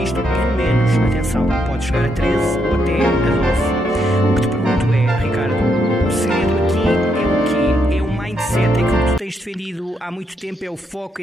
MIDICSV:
0, 0, Header, 1, 6, 480
1, 0, Start_track
1, 0, Key_signature, -1, "major"
1, 0, Tempo, 412088
1, 285, Time_signature, 4, 2, 24, 8
1, 10691, End_track
2, 0, Start_track
2, 0, Title_t, "Trumpet section"
2, 0, Program_c, 0, 61
2, 277, Note_on_c, 0, 72, 80
2, 278, Note_on_c, 0, 75, 77
2, 280, Note_on_c, 0, 82, 89
2, 282, Note_on_c, 0, 78, 71
2, 493, Note_off_c, 0, 72, 0
2, 494, Note_off_c, 0, 75, 0
2, 495, Note_off_c, 0, 82, 0
2, 496, Note_off_c, 0, 78, 0
2, 1733, Note_on_c, 0, 72, 81
2, 1734, Note_on_c, 0, 75, 75
2, 1736, Note_on_c, 0, 77, 74
2, 1736, Note_on_c, 0, 79, 93
2, 1943, Note_off_c, 0, 72, 0
2, 1944, Note_off_c, 0, 75, 0
2, 1945, Note_off_c, 0, 77, 0
2, 1945, Note_off_c, 0, 79, 0
2, 3489, Note_on_c, 0, 72, 83
2, 3489, Note_on_c, 0, 73, 73
2, 3493, Note_on_c, 0, 80, 79
2, 3493, Note_on_c, 0, 82, 87
2, 3597, Note_off_c, 0, 72, 0
2, 3597, Note_off_c, 0, 73, 0
2, 3600, Note_off_c, 0, 80, 0
2, 3600, Note_off_c, 0, 82, 0
2, 3966, Note_on_c, 0, 74, 71
2, 3968, Note_on_c, 0, 81, 90
2, 3971, Note_on_c, 0, 78, 77
2, 3972, Note_on_c, 0, 72, 84
2, 4076, Note_off_c, 0, 74, 0
2, 4077, Note_off_c, 0, 81, 0
2, 4078, Note_off_c, 0, 78, 0
2, 4079, Note_off_c, 0, 72, 0
2, 5403, Note_on_c, 0, 82, 94
2, 5404, Note_on_c, 0, 72, 92
2, 5406, Note_on_c, 0, 78, 81
2, 5408, Note_on_c, 0, 74, 82
2, 5513, Note_off_c, 0, 82, 0
2, 5514, Note_off_c, 0, 72, 0
2, 5515, Note_off_c, 0, 78, 0
2, 5517, Note_off_c, 0, 74, 0
2, 5890, Note_on_c, 0, 72, 75
2, 5891, Note_on_c, 0, 70, 91
2, 5891, Note_on_c, 0, 77, 82
2, 5892, Note_on_c, 0, 81, 95
2, 5998, Note_off_c, 0, 70, 0
2, 5998, Note_off_c, 0, 72, 0
2, 5998, Note_off_c, 0, 77, 0
2, 5999, Note_off_c, 0, 81, 0
2, 7323, Note_on_c, 0, 72, 84
2, 7324, Note_on_c, 0, 70, 94
2, 7324, Note_on_c, 0, 77, 90
2, 7324, Note_on_c, 0, 81, 98
2, 7433, Note_off_c, 0, 72, 0
2, 7434, Note_off_c, 0, 70, 0
2, 7434, Note_off_c, 0, 77, 0
2, 7434, Note_off_c, 0, 81, 0
2, 9731, Note_on_c, 0, 72, 91
2, 9734, Note_on_c, 0, 74, 76
2, 9734, Note_on_c, 0, 82, 98
2, 9735, Note_on_c, 0, 81, 85
2, 9838, Note_off_c, 0, 72, 0
2, 9840, Note_off_c, 0, 74, 0
2, 9840, Note_off_c, 0, 82, 0
2, 9841, Note_off_c, 0, 81, 0
2, 10372, Note_on_c, 0, 74, 75
2, 10375, Note_on_c, 0, 81, 77
2, 10377, Note_on_c, 0, 82, 88
2, 10379, Note_on_c, 0, 72, 86
2, 10583, Note_off_c, 0, 74, 0
2, 10585, Note_off_c, 0, 81, 0
2, 10586, Note_off_c, 0, 82, 0
2, 10587, Note_off_c, 0, 72, 0
2, 10691, End_track
3, 0, Start_track
3, 0, Title_t, "Saxophone section"
3, 0, Program_c, 1, 65
3, 175, Note_on_c, 1, 64, 75
3, 176, Note_on_c, 1, 69, 83
3, 182, Note_on_c, 1, 53, 72
3, 184, Note_on_c, 1, 60, 77
3, 237, Note_off_c, 1, 64, 0
3, 238, Note_off_c, 1, 69, 0
3, 242, Note_off_c, 1, 53, 0
3, 244, Note_off_c, 1, 60, 0
3, 328, Note_on_c, 1, 54, 77
3, 328, Note_on_c, 1, 60, 84
3, 329, Note_on_c, 1, 63, 81
3, 335, Note_on_c, 1, 70, 98
3, 602, Note_off_c, 1, 54, 0
3, 602, Note_off_c, 1, 60, 0
3, 603, Note_off_c, 1, 63, 0
3, 606, Note_off_c, 1, 70, 0
3, 650, Note_on_c, 1, 58, 77
3, 652, Note_on_c, 1, 72, 91
3, 653, Note_on_c, 1, 66, 85
3, 654, Note_on_c, 1, 63, 84
3, 1227, Note_off_c, 1, 58, 0
3, 1229, Note_off_c, 1, 66, 0
3, 1540, Note_off_c, 1, 72, 0
3, 1541, Note_off_c, 1, 63, 0
3, 2244, Note_on_c, 1, 68, 80
3, 2249, Note_on_c, 1, 61, 69
3, 2255, Note_on_c, 1, 60, 75
3, 2258, Note_on_c, 1, 53, 74
3, 2377, Note_off_c, 1, 68, 0
3, 2382, Note_off_c, 1, 61, 0
3, 2386, Note_off_c, 1, 60, 0
3, 2388, Note_off_c, 1, 53, 0
3, 2558, Note_on_c, 1, 61, 85
3, 2562, Note_on_c, 1, 56, 89
3, 2564, Note_on_c, 1, 72, 96
3, 2567, Note_on_c, 1, 65, 82
3, 2988, Note_off_c, 1, 61, 0
3, 2990, Note_off_c, 1, 56, 0
3, 2991, Note_off_c, 1, 72, 0
3, 2992, Note_off_c, 1, 65, 0
3, 3040, Note_on_c, 1, 61, 75
3, 3042, Note_on_c, 1, 72, 90
3, 3047, Note_on_c, 1, 65, 73
3, 3048, Note_on_c, 1, 56, 74
3, 3175, Note_off_c, 1, 61, 0
3, 3176, Note_off_c, 1, 72, 0
3, 3179, Note_off_c, 1, 56, 0
3, 3179, Note_off_c, 1, 65, 0
3, 3227, Note_on_c, 1, 53, 73
3, 3229, Note_on_c, 1, 61, 76
3, 3230, Note_on_c, 1, 60, 68
3, 3231, Note_on_c, 1, 68, 81
3, 3512, Note_off_c, 1, 53, 0
3, 3513, Note_off_c, 1, 61, 0
3, 3514, Note_off_c, 1, 60, 0
3, 3514, Note_off_c, 1, 68, 0
3, 3533, Note_on_c, 1, 70, 99
3, 3538, Note_on_c, 1, 65, 82
3, 3542, Note_on_c, 1, 61, 85
3, 3543, Note_on_c, 1, 56, 86
3, 3956, Note_off_c, 1, 70, 0
3, 3958, Note_off_c, 1, 65, 0
3, 3960, Note_off_c, 1, 61, 0
3, 3961, Note_off_c, 1, 56, 0
3, 4022, Note_on_c, 1, 61, 84
3, 4024, Note_on_c, 1, 56, 79
3, 4024, Note_on_c, 1, 72, 98
3, 4027, Note_on_c, 1, 65, 85
3, 4147, Note_off_c, 1, 61, 0
3, 4148, Note_off_c, 1, 56, 0
3, 4148, Note_off_c, 1, 72, 0
3, 4149, Note_off_c, 1, 65, 0
3, 4166, Note_on_c, 1, 60, 95
3, 4174, Note_on_c, 1, 74, 111
3, 4175, Note_on_c, 1, 69, 90
3, 4178, Note_on_c, 1, 66, 91
3, 4462, Note_off_c, 1, 60, 0
3, 4462, Note_off_c, 1, 66, 0
3, 4463, Note_off_c, 1, 69, 0
3, 4466, Note_off_c, 1, 74, 0
3, 4476, Note_on_c, 1, 66, 88
3, 4477, Note_on_c, 1, 69, 88
3, 4479, Note_on_c, 1, 60, 89
3, 4482, Note_on_c, 1, 74, 100
3, 5372, Note_off_c, 1, 66, 0
3, 5373, Note_off_c, 1, 69, 0
3, 5374, Note_off_c, 1, 60, 0
3, 5375, Note_off_c, 1, 74, 0
3, 6058, Note_on_c, 1, 69, 85
3, 6067, Note_on_c, 1, 58, 74
3, 6068, Note_on_c, 1, 53, 75
3, 6068, Note_on_c, 1, 62, 73
3, 6346, Note_off_c, 1, 69, 0
3, 6351, Note_off_c, 1, 53, 0
3, 6351, Note_off_c, 1, 58, 0
3, 6351, Note_off_c, 1, 62, 0
3, 6387, Note_on_c, 1, 58, 84
3, 6390, Note_on_c, 1, 72, 93
3, 6394, Note_on_c, 1, 65, 82
3, 6398, Note_on_c, 1, 69, 80
3, 6839, Note_off_c, 1, 58, 0
3, 6845, Note_off_c, 1, 72, 0
3, 6846, Note_off_c, 1, 69, 0
3, 6847, Note_off_c, 1, 65, 0
3, 6853, Note_on_c, 1, 58, 79
3, 6859, Note_on_c, 1, 72, 89
3, 6860, Note_on_c, 1, 69, 77
3, 6861, Note_on_c, 1, 65, 79
3, 7001, Note_off_c, 1, 58, 0
3, 7004, Note_off_c, 1, 69, 0
3, 7004, Note_off_c, 1, 72, 0
3, 7005, Note_off_c, 1, 65, 0
3, 7030, Note_on_c, 1, 62, 69
3, 7034, Note_on_c, 1, 53, 72
3, 7036, Note_on_c, 1, 58, 73
3, 7040, Note_on_c, 1, 69, 85
3, 7312, Note_off_c, 1, 62, 0
3, 7315, Note_off_c, 1, 53, 0
3, 7315, Note_off_c, 1, 58, 0
3, 7318, Note_off_c, 1, 69, 0
3, 7351, Note_on_c, 1, 58, 82
3, 7351, Note_on_c, 1, 62, 79
3, 7357, Note_on_c, 1, 67, 89
3, 7360, Note_on_c, 1, 53, 81
3, 7803, Note_off_c, 1, 53, 0
3, 7803, Note_off_c, 1, 62, 0
3, 7810, Note_off_c, 1, 58, 0
3, 7814, Note_on_c, 1, 69, 95
3, 7817, Note_on_c, 1, 53, 83
3, 7817, Note_on_c, 1, 62, 80
3, 7819, Note_off_c, 1, 67, 0
3, 7824, Note_on_c, 1, 58, 82
3, 7972, Note_off_c, 1, 69, 0
3, 7974, Note_off_c, 1, 53, 0
3, 7974, Note_off_c, 1, 62, 0
3, 7975, Note_on_c, 1, 72, 104
3, 7977, Note_off_c, 1, 58, 0
3, 7979, Note_on_c, 1, 63, 91
3, 7981, Note_on_c, 1, 57, 89
3, 7984, Note_on_c, 1, 65, 84
3, 8265, Note_off_c, 1, 72, 0
3, 8266, Note_off_c, 1, 63, 0
3, 8268, Note_off_c, 1, 57, 0
3, 8269, Note_off_c, 1, 65, 0
3, 8308, Note_on_c, 1, 65, 90
3, 8312, Note_on_c, 1, 60, 90
3, 8313, Note_on_c, 1, 74, 105
3, 8314, Note_on_c, 1, 69, 94
3, 9208, Note_off_c, 1, 65, 0
3, 9210, Note_off_c, 1, 60, 0
3, 9211, Note_off_c, 1, 69, 0
3, 9211, Note_off_c, 1, 74, 0
3, 9932, Note_on_c, 1, 60, 88
3, 9932, Note_on_c, 1, 69, 98
3, 9934, Note_on_c, 1, 53, 90
3, 9939, Note_on_c, 1, 62, 91
3, 10204, Note_off_c, 1, 60, 0
3, 10204, Note_off_c, 1, 69, 0
3, 10205, Note_off_c, 1, 53, 0
3, 10208, Note_off_c, 1, 62, 0
3, 10233, Note_on_c, 1, 62, 101
3, 10238, Note_on_c, 1, 57, 104
3, 10240, Note_on_c, 1, 72, 110
3, 10243, Note_on_c, 1, 65, 98
3, 10691, Note_off_c, 1, 57, 0
3, 10691, Note_off_c, 1, 62, 0
3, 10691, Note_off_c, 1, 65, 0
3, 10691, Note_off_c, 1, 72, 0
3, 10691, End_track
4, 0, Start_track
4, 0, Title_t, "Grand piano"
4, 0, Program_c, 2, 0
4, 1077, Note_on_c, 2, 53, 61
4, 1087, Note_on_c, 2, 57, 54
4, 1091, Note_on_c, 2, 60, 49
4, 1102, Note_on_c, 2, 63, 51
4, 1106, Note_on_c, 2, 69, 64
4, 1227, Note_off_c, 2, 53, 0
4, 1232, Note_off_c, 2, 57, 0
4, 1234, Note_off_c, 2, 60, 0
4, 1240, Note_off_c, 2, 63, 0
4, 1242, Note_off_c, 2, 69, 0
4, 1555, Note_on_c, 2, 53, 63
4, 1562, Note_on_c, 2, 57, 58
4, 1569, Note_on_c, 2, 63, 56
4, 1572, Note_on_c, 2, 60, 57
4, 1581, Note_on_c, 2, 69, 69
4, 1707, Note_off_c, 2, 53, 0
4, 1710, Note_off_c, 2, 57, 0
4, 1713, Note_off_c, 2, 63, 0
4, 1715, Note_off_c, 2, 60, 0
4, 1719, Note_off_c, 2, 69, 0
4, 3469, Note_on_c, 2, 53, 74
4, 3477, Note_on_c, 2, 58, 65
4, 3479, Note_on_c, 2, 60, 67
4, 3488, Note_on_c, 2, 61, 72
4, 3492, Note_on_c, 2, 68, 86
4, 3623, Note_off_c, 2, 53, 0
4, 3627, Note_off_c, 2, 58, 0
4, 3628, Note_off_c, 2, 60, 0
4, 3633, Note_off_c, 2, 61, 0
4, 3635, Note_off_c, 2, 68, 0
4, 4915, Note_on_c, 2, 54, 55
4, 4918, Note_on_c, 2, 58, 52
4, 4921, Note_on_c, 2, 60, 54
4, 4928, Note_on_c, 2, 62, 54
4, 4937, Note_on_c, 2, 69, 63
4, 5066, Note_off_c, 2, 54, 0
4, 5068, Note_off_c, 2, 58, 0
4, 5069, Note_off_c, 2, 60, 0
4, 5073, Note_off_c, 2, 62, 0
4, 5077, Note_off_c, 2, 69, 0
4, 5392, Note_on_c, 2, 54, 65
4, 5398, Note_on_c, 2, 58, 58
4, 5401, Note_on_c, 2, 60, 59
4, 5405, Note_on_c, 2, 62, 60
4, 5415, Note_on_c, 2, 69, 71
4, 5545, Note_off_c, 2, 54, 0
4, 5548, Note_off_c, 2, 58, 0
4, 5549, Note_off_c, 2, 60, 0
4, 5551, Note_off_c, 2, 62, 0
4, 5556, Note_off_c, 2, 69, 0
4, 6523, Note_on_c, 2, 55, 58
4, 6524, Note_on_c, 2, 58, 55
4, 6533, Note_on_c, 2, 60, 54
4, 6536, Note_on_c, 2, 65, 55
4, 6541, Note_on_c, 2, 69, 68
4, 6809, Note_off_c, 2, 55, 0
4, 6809, Note_off_c, 2, 58, 0
4, 6814, Note_off_c, 2, 60, 0
4, 6815, Note_off_c, 2, 65, 0
4, 6818, Note_off_c, 2, 69, 0
4, 7967, Note_on_c, 2, 53, 56
4, 7977, Note_on_c, 2, 57, 56
4, 7987, Note_on_c, 2, 63, 56
4, 7988, Note_on_c, 2, 60, 55
4, 7993, Note_on_c, 2, 69, 66
4, 8251, Note_off_c, 2, 53, 0
4, 8256, Note_off_c, 2, 57, 0
4, 8261, Note_off_c, 2, 60, 0
4, 8261, Note_off_c, 2, 63, 0
4, 8264, Note_off_c, 2, 69, 0
4, 10691, End_track
5, 0, Start_track
5, 0, Title_t, "Trombone section"
5, 0, Program_c, 3, 61
5, 141, Note_on_c, 3, 57, 69
5, 145, Note_on_c, 3, 52, 68
5, 149, Note_on_c, 3, 48, 70
5, 211, Note_off_c, 3, 57, 0
5, 214, Note_off_c, 3, 52, 0
5, 217, Note_off_c, 3, 48, 0
5, 321, Note_on_c, 3, 51, 83
5, 325, Note_on_c, 3, 58, 77
5, 326, Note_on_c, 3, 54, 78
5, 598, Note_off_c, 3, 51, 0
5, 600, Note_off_c, 3, 58, 0
5, 601, Note_off_c, 3, 54, 0
5, 630, Note_on_c, 3, 54, 78
5, 638, Note_on_c, 3, 51, 75
5, 640, Note_on_c, 3, 60, 84
5, 1216, Note_off_c, 3, 54, 0
5, 1533, Note_off_c, 3, 51, 0
5, 1534, Note_off_c, 3, 60, 0
5, 2227, Note_on_c, 3, 49, 70
5, 2227, Note_on_c, 3, 53, 72
5, 2234, Note_on_c, 3, 56, 69
5, 2364, Note_off_c, 3, 49, 0
5, 2365, Note_off_c, 3, 53, 0
5, 2370, Note_off_c, 3, 56, 0
5, 2540, Note_on_c, 3, 61, 79
5, 2543, Note_on_c, 3, 56, 78
5, 2550, Note_on_c, 3, 53, 77
5, 2978, Note_off_c, 3, 61, 0
5, 2980, Note_off_c, 3, 56, 0
5, 2983, Note_off_c, 3, 53, 0
5, 3029, Note_on_c, 3, 53, 78
5, 3029, Note_on_c, 3, 56, 76
5, 3030, Note_on_c, 3, 60, 75
5, 3169, Note_off_c, 3, 53, 0
5, 3169, Note_off_c, 3, 56, 0
5, 3170, Note_off_c, 3, 60, 0
5, 3186, Note_on_c, 3, 56, 74
5, 3187, Note_on_c, 3, 49, 79
5, 3191, Note_on_c, 3, 53, 77
5, 3487, Note_off_c, 3, 49, 0
5, 3488, Note_off_c, 3, 53, 0
5, 3492, Note_off_c, 3, 56, 0
5, 3501, Note_on_c, 3, 49, 75
5, 3502, Note_on_c, 3, 53, 81
5, 3502, Note_on_c, 3, 58, 79
5, 3938, Note_off_c, 3, 49, 0
5, 3939, Note_off_c, 3, 53, 0
5, 3939, Note_off_c, 3, 58, 0
5, 3980, Note_on_c, 3, 60, 79
5, 3984, Note_on_c, 3, 56, 82
5, 3986, Note_on_c, 3, 53, 81
5, 4124, Note_off_c, 3, 60, 0
5, 4127, Note_off_c, 3, 53, 0
5, 4127, Note_off_c, 3, 56, 0
5, 4149, Note_on_c, 3, 62, 93
5, 4153, Note_on_c, 3, 54, 91
5, 4155, Note_on_c, 3, 57, 92
5, 4444, Note_off_c, 3, 54, 0
5, 4449, Note_off_c, 3, 57, 0
5, 4453, Note_off_c, 3, 62, 0
5, 4458, Note_on_c, 3, 54, 85
5, 4463, Note_on_c, 3, 57, 85
5, 4467, Note_on_c, 3, 62, 82
5, 5363, Note_off_c, 3, 54, 0
5, 5365, Note_off_c, 3, 57, 0
5, 5368, Note_off_c, 3, 62, 0
5, 6044, Note_on_c, 3, 53, 70
5, 6048, Note_on_c, 3, 50, 76
5, 6049, Note_on_c, 3, 57, 72
5, 6332, Note_off_c, 3, 53, 0
5, 6341, Note_off_c, 3, 50, 0
5, 6341, Note_off_c, 3, 57, 0
5, 6346, Note_on_c, 3, 53, 79
5, 6354, Note_on_c, 3, 50, 77
5, 6355, Note_on_c, 3, 60, 74
5, 6805, Note_off_c, 3, 50, 0
5, 6808, Note_off_c, 3, 60, 0
5, 6815, Note_off_c, 3, 53, 0
5, 6819, Note_on_c, 3, 50, 77
5, 6822, Note_on_c, 3, 60, 79
5, 6829, Note_on_c, 3, 53, 78
5, 6975, Note_off_c, 3, 50, 0
5, 6982, Note_off_c, 3, 53, 0
5, 6984, Note_off_c, 3, 60, 0
5, 6989, Note_on_c, 3, 50, 78
5, 6993, Note_on_c, 3, 57, 75
5, 6996, Note_on_c, 3, 53, 78
5, 7291, Note_off_c, 3, 50, 0
5, 7293, Note_off_c, 3, 57, 0
5, 7294, Note_off_c, 3, 53, 0
5, 7318, Note_on_c, 3, 50, 77
5, 7321, Note_on_c, 3, 46, 75
5, 7324, Note_on_c, 3, 55, 77
5, 7800, Note_off_c, 3, 50, 0
5, 7801, Note_off_c, 3, 46, 0
5, 7803, Note_off_c, 3, 55, 0
5, 7807, Note_on_c, 3, 57, 73
5, 7809, Note_on_c, 3, 53, 72
5, 7812, Note_on_c, 3, 50, 75
5, 7948, Note_off_c, 3, 57, 0
5, 7960, Note_on_c, 3, 51, 83
5, 7962, Note_on_c, 3, 57, 85
5, 7962, Note_on_c, 3, 60, 86
5, 7970, Note_off_c, 3, 53, 0
5, 7971, Note_off_c, 3, 50, 0
5, 8256, Note_off_c, 3, 51, 0
5, 8257, Note_off_c, 3, 57, 0
5, 8258, Note_off_c, 3, 60, 0
5, 8278, Note_on_c, 3, 57, 87
5, 8282, Note_on_c, 3, 62, 86
5, 8289, Note_on_c, 3, 63, 88
5, 9194, Note_off_c, 3, 57, 0
5, 9195, Note_off_c, 3, 62, 0
5, 9199, Note_off_c, 3, 63, 0
5, 9890, Note_on_c, 3, 53, 85
5, 9891, Note_on_c, 3, 57, 86
5, 9904, Note_on_c, 3, 50, 88
5, 10182, Note_off_c, 3, 53, 0
5, 10182, Note_off_c, 3, 57, 0
5, 10189, Note_off_c, 3, 50, 0
5, 10203, Note_on_c, 3, 60, 91
5, 10207, Note_on_c, 3, 53, 93
5, 10213, Note_on_c, 3, 57, 97
5, 10647, Note_off_c, 3, 53, 0
5, 10649, Note_off_c, 3, 57, 0
5, 10649, Note_off_c, 3, 60, 0
5, 10691, End_track
6, 0, Start_track
6, 0, Title_t, "Upright bass"
6, 0, Program_c, 4, 32
6, 0, Note_on_c, 4, 35, 79
6, 268, Note_off_c, 4, 35, 0
6, 286, Note_on_c, 4, 36, 81
6, 752, Note_off_c, 4, 36, 0
6, 765, Note_on_c, 4, 34, 91
6, 1231, Note_off_c, 4, 34, 0
6, 1244, Note_on_c, 4, 29, 87
6, 1711, Note_off_c, 4, 29, 0
6, 1719, Note_on_c, 4, 36, 83
6, 2188, Note_off_c, 4, 36, 0
6, 2207, Note_on_c, 4, 34, 85
6, 2365, Note_off_c, 4, 34, 0
6, 2365, Note_on_c, 4, 32, 61
6, 2515, Note_off_c, 4, 32, 0
6, 2522, Note_on_c, 4, 29, 66
6, 2667, Note_off_c, 4, 29, 0
6, 2674, Note_on_c, 4, 32, 88
6, 3145, Note_off_c, 4, 32, 0
6, 3157, Note_on_c, 4, 37, 90
6, 3627, Note_off_c, 4, 37, 0
6, 3643, Note_on_c, 4, 34, 79
6, 3795, Note_off_c, 4, 34, 0
6, 3795, Note_on_c, 4, 32, 53
6, 3943, Note_off_c, 4, 32, 0
6, 3950, Note_on_c, 4, 29, 66
6, 4106, Note_off_c, 4, 29, 0
6, 4124, Note_on_c, 4, 38, 81
6, 4591, Note_off_c, 4, 38, 0
6, 4599, Note_on_c, 4, 43, 87
6, 5068, Note_off_c, 4, 43, 0
6, 5082, Note_on_c, 4, 45, 88
6, 5550, Note_off_c, 4, 45, 0
6, 5558, Note_on_c, 4, 46, 82
6, 6027, Note_off_c, 4, 46, 0
6, 6043, Note_on_c, 4, 43, 77
6, 6510, Note_off_c, 4, 43, 0
6, 6517, Note_on_c, 4, 45, 87
6, 6987, Note_off_c, 4, 45, 0
6, 6992, Note_on_c, 4, 41, 87
6, 7464, Note_off_c, 4, 41, 0
6, 7474, Note_on_c, 4, 40, 86
6, 7945, Note_off_c, 4, 40, 0
6, 7961, Note_on_c, 4, 41, 85
6, 8429, Note_off_c, 4, 41, 0
6, 8439, Note_on_c, 4, 38, 88
6, 8908, Note_off_c, 4, 38, 0
6, 8925, Note_on_c, 4, 36, 88
6, 9391, Note_off_c, 4, 36, 0
6, 9404, Note_on_c, 4, 33, 83
6, 9871, Note_off_c, 4, 33, 0
6, 9886, Note_on_c, 4, 34, 84
6, 10351, Note_off_c, 4, 34, 0
6, 10362, Note_on_c, 4, 36, 85
6, 10691, Note_off_c, 4, 36, 0
6, 10691, End_track
0, 0, End_of_file